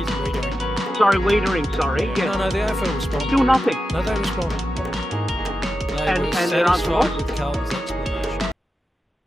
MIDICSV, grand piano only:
0, 0, Header, 1, 2, 480
1, 0, Start_track
1, 0, Key_signature, 5, "minor"
1, 0, Tempo, 346821
1, 1554, Time_signature, 4, 2, 24, 8
1, 11789, End_track
2, 0, Start_track
2, 0, Title_t, "Grand piano"
2, 0, Program_c, 0, 0
2, 0, Note_on_c, 0, 54, 85
2, 0, Note_on_c, 0, 59, 76
2, 0, Note_on_c, 0, 61, 74
2, 0, Note_on_c, 0, 82, 94
2, 784, Note_off_c, 0, 54, 0
2, 798, Note_off_c, 0, 59, 0
2, 809, Note_on_c, 0, 54, 81
2, 811, Note_off_c, 0, 61, 0
2, 822, Note_on_c, 0, 59, 75
2, 824, Note_off_c, 0, 82, 0
2, 837, Note_on_c, 0, 61, 75
2, 851, Note_on_c, 0, 70, 88
2, 1151, Note_off_c, 0, 54, 0
2, 1160, Note_off_c, 0, 59, 0
2, 1168, Note_off_c, 0, 61, 0
2, 1172, Note_on_c, 0, 54, 83
2, 1175, Note_off_c, 0, 70, 0
2, 1186, Note_on_c, 0, 59, 75
2, 1198, Note_on_c, 0, 61, 76
2, 1211, Note_on_c, 0, 68, 89
2, 1630, Note_off_c, 0, 54, 0
2, 1642, Note_off_c, 0, 59, 0
2, 1648, Note_off_c, 0, 61, 0
2, 1650, Note_on_c, 0, 54, 96
2, 1654, Note_off_c, 0, 68, 0
2, 1663, Note_on_c, 0, 59, 88
2, 1678, Note_on_c, 0, 61, 90
2, 1691, Note_on_c, 0, 70, 107
2, 1730, Note_off_c, 0, 54, 0
2, 1751, Note_on_c, 0, 54, 98
2, 1757, Note_off_c, 0, 59, 0
2, 1767, Note_off_c, 0, 61, 0
2, 1774, Note_off_c, 0, 70, 0
2, 1777, Note_on_c, 0, 59, 86
2, 1805, Note_on_c, 0, 61, 89
2, 1831, Note_on_c, 0, 70, 104
2, 2708, Note_off_c, 0, 54, 0
2, 2722, Note_off_c, 0, 59, 0
2, 2729, Note_on_c, 0, 54, 86
2, 2734, Note_off_c, 0, 61, 0
2, 2743, Note_on_c, 0, 59, 78
2, 2749, Note_off_c, 0, 70, 0
2, 2755, Note_on_c, 0, 61, 80
2, 2769, Note_on_c, 0, 73, 94
2, 3188, Note_off_c, 0, 54, 0
2, 3200, Note_off_c, 0, 59, 0
2, 3206, Note_off_c, 0, 61, 0
2, 3209, Note_on_c, 0, 54, 90
2, 3213, Note_off_c, 0, 73, 0
2, 3224, Note_on_c, 0, 59, 80
2, 3235, Note_on_c, 0, 61, 80
2, 3251, Note_on_c, 0, 70, 100
2, 3554, Note_off_c, 0, 54, 0
2, 3561, Note_off_c, 0, 59, 0
2, 3566, Note_off_c, 0, 61, 0
2, 3574, Note_on_c, 0, 54, 95
2, 3575, Note_off_c, 0, 70, 0
2, 3586, Note_on_c, 0, 59, 85
2, 3600, Note_on_c, 0, 61, 88
2, 3615, Note_on_c, 0, 70, 105
2, 3653, Note_off_c, 0, 54, 0
2, 3673, Note_on_c, 0, 54, 83
2, 3678, Note_off_c, 0, 59, 0
2, 3688, Note_off_c, 0, 61, 0
2, 3696, Note_off_c, 0, 70, 0
2, 3699, Note_on_c, 0, 59, 74
2, 3727, Note_on_c, 0, 61, 76
2, 3754, Note_on_c, 0, 70, 95
2, 4625, Note_off_c, 0, 54, 0
2, 4638, Note_off_c, 0, 59, 0
2, 4652, Note_off_c, 0, 61, 0
2, 4652, Note_on_c, 0, 54, 84
2, 4666, Note_off_c, 0, 70, 0
2, 4666, Note_on_c, 0, 59, 74
2, 4680, Note_on_c, 0, 61, 78
2, 4693, Note_on_c, 0, 70, 92
2, 4995, Note_off_c, 0, 54, 0
2, 5002, Note_off_c, 0, 59, 0
2, 5009, Note_off_c, 0, 61, 0
2, 5016, Note_off_c, 0, 70, 0
2, 5018, Note_on_c, 0, 54, 82
2, 5031, Note_on_c, 0, 59, 72
2, 5043, Note_on_c, 0, 61, 76
2, 5056, Note_on_c, 0, 68, 89
2, 5474, Note_off_c, 0, 54, 0
2, 5484, Note_off_c, 0, 59, 0
2, 5490, Note_off_c, 0, 61, 0
2, 5495, Note_on_c, 0, 54, 96
2, 5497, Note_off_c, 0, 68, 0
2, 5508, Note_on_c, 0, 59, 88
2, 5520, Note_on_c, 0, 61, 91
2, 5535, Note_on_c, 0, 70, 107
2, 5569, Note_off_c, 0, 54, 0
2, 5590, Note_on_c, 0, 54, 100
2, 5598, Note_off_c, 0, 59, 0
2, 5608, Note_off_c, 0, 61, 0
2, 5616, Note_off_c, 0, 70, 0
2, 5618, Note_on_c, 0, 59, 87
2, 5644, Note_on_c, 0, 61, 89
2, 5671, Note_on_c, 0, 70, 106
2, 6549, Note_off_c, 0, 54, 0
2, 6563, Note_off_c, 0, 59, 0
2, 6572, Note_on_c, 0, 54, 82
2, 6575, Note_off_c, 0, 61, 0
2, 6586, Note_on_c, 0, 59, 78
2, 6589, Note_off_c, 0, 70, 0
2, 6601, Note_on_c, 0, 61, 80
2, 6614, Note_on_c, 0, 73, 95
2, 7035, Note_off_c, 0, 54, 0
2, 7042, Note_off_c, 0, 59, 0
2, 7049, Note_off_c, 0, 61, 0
2, 7051, Note_on_c, 0, 52, 90
2, 7056, Note_off_c, 0, 73, 0
2, 7061, Note_on_c, 0, 58, 79
2, 7075, Note_on_c, 0, 63, 81
2, 7090, Note_on_c, 0, 68, 102
2, 7391, Note_off_c, 0, 52, 0
2, 7400, Note_off_c, 0, 58, 0
2, 7407, Note_off_c, 0, 63, 0
2, 7412, Note_on_c, 0, 52, 94
2, 7414, Note_off_c, 0, 68, 0
2, 7425, Note_on_c, 0, 58, 88
2, 7440, Note_on_c, 0, 63, 88
2, 7452, Note_on_c, 0, 68, 105
2, 7494, Note_off_c, 0, 52, 0
2, 7515, Note_on_c, 0, 52, 81
2, 7520, Note_off_c, 0, 58, 0
2, 7528, Note_off_c, 0, 63, 0
2, 7534, Note_off_c, 0, 68, 0
2, 7540, Note_on_c, 0, 58, 75
2, 7568, Note_on_c, 0, 63, 76
2, 7596, Note_on_c, 0, 68, 89
2, 8466, Note_off_c, 0, 52, 0
2, 8479, Note_off_c, 0, 58, 0
2, 8492, Note_off_c, 0, 63, 0
2, 8495, Note_on_c, 0, 52, 82
2, 8507, Note_off_c, 0, 68, 0
2, 8510, Note_on_c, 0, 58, 77
2, 8523, Note_on_c, 0, 63, 73
2, 8536, Note_on_c, 0, 68, 90
2, 8834, Note_off_c, 0, 52, 0
2, 8844, Note_off_c, 0, 58, 0
2, 8851, Note_off_c, 0, 63, 0
2, 8855, Note_on_c, 0, 52, 84
2, 8857, Note_off_c, 0, 68, 0
2, 8868, Note_on_c, 0, 58, 75
2, 8880, Note_on_c, 0, 63, 75
2, 8894, Note_on_c, 0, 66, 90
2, 9315, Note_off_c, 0, 52, 0
2, 9323, Note_off_c, 0, 58, 0
2, 9329, Note_off_c, 0, 63, 0
2, 9335, Note_on_c, 0, 52, 97
2, 9336, Note_off_c, 0, 66, 0
2, 9349, Note_on_c, 0, 58, 89
2, 9364, Note_on_c, 0, 63, 91
2, 9376, Note_on_c, 0, 68, 111
2, 9413, Note_off_c, 0, 52, 0
2, 9434, Note_on_c, 0, 52, 98
2, 9439, Note_off_c, 0, 58, 0
2, 9450, Note_off_c, 0, 63, 0
2, 9456, Note_off_c, 0, 68, 0
2, 9459, Note_on_c, 0, 58, 86
2, 9488, Note_on_c, 0, 63, 89
2, 9515, Note_on_c, 0, 68, 105
2, 10390, Note_off_c, 0, 52, 0
2, 10403, Note_off_c, 0, 58, 0
2, 10413, Note_on_c, 0, 52, 84
2, 10417, Note_off_c, 0, 63, 0
2, 10430, Note_on_c, 0, 58, 79
2, 10431, Note_off_c, 0, 68, 0
2, 10442, Note_on_c, 0, 63, 78
2, 10455, Note_on_c, 0, 73, 93
2, 10874, Note_off_c, 0, 52, 0
2, 10883, Note_off_c, 0, 58, 0
2, 10890, Note_off_c, 0, 63, 0
2, 10895, Note_on_c, 0, 52, 90
2, 10896, Note_off_c, 0, 73, 0
2, 10909, Note_on_c, 0, 58, 79
2, 10921, Note_on_c, 0, 63, 83
2, 10935, Note_on_c, 0, 68, 100
2, 11235, Note_off_c, 0, 52, 0
2, 11243, Note_off_c, 0, 58, 0
2, 11249, Note_off_c, 0, 63, 0
2, 11256, Note_on_c, 0, 52, 100
2, 11257, Note_off_c, 0, 68, 0
2, 11268, Note_on_c, 0, 58, 87
2, 11282, Note_on_c, 0, 63, 89
2, 11295, Note_on_c, 0, 68, 107
2, 11333, Note_off_c, 0, 52, 0
2, 11354, Note_on_c, 0, 52, 84
2, 11360, Note_off_c, 0, 58, 0
2, 11369, Note_off_c, 0, 63, 0
2, 11376, Note_off_c, 0, 68, 0
2, 11381, Note_on_c, 0, 58, 77
2, 11407, Note_on_c, 0, 51, 75
2, 11434, Note_on_c, 0, 68, 91
2, 11789, Note_off_c, 0, 51, 0
2, 11789, Note_off_c, 0, 52, 0
2, 11789, Note_off_c, 0, 58, 0
2, 11789, Note_off_c, 0, 68, 0
2, 11789, End_track
0, 0, End_of_file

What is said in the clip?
Weitering. Sorry, Weedering, sorry. Yeah. Yes. No, no, the AFL responded. Still nothing. No, they responded. They And- were and satisfied with Carlton's explanation.